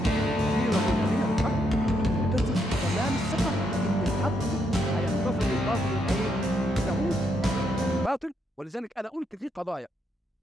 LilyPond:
<<
  \new Staff \with { instrumentName = "Clean electric guitar" } { \time 4/4 \key g \dorian \tempo 4 = 89 r1 | g,4 bes8 d'8 g8 bes8 g'8 d'8 | c4 g8 c'8 e8 g8 e'8 c'8 | }
  \new Staff \with { instrumentName = "Overdriven electric guitar" } { \clef bass \time 4/4 \key g \dorian <d a d'>1 | <g, d g>1 | <c g c'>1 | }
  \new Staff \with { instrumentName = "Fingered electric bass" } { \clef bass \time 4/4 \key g \dorian d,8 d,8 g,4 d,4 fis,,4 | g,,8 d,8 g,,8 g,,8 g,,8 d,8 g,,8 d,8 | c,8 g,,8 c,8 c,8 c,8 g,,8 c,8 e,8 | }
  \new DrumStaff \with { instrumentName = "Drums" } \drummode { \time 4/4 <hho bd>8 hho8 <hho sn>16 bd16 hho8 bd8 bd16 bd16 bd8 bd16 sn16 | <cymc bd>8 hh8 <hh bd sn>8 hh8 <hh bd>8 hh8 <hh bd sn>8 hh8 | <hh bd>8 hh8 <hh bd sn>8 hh8 <hh bd>8 hh8 <hh bd sn>8 <hh sn>8 | }
>>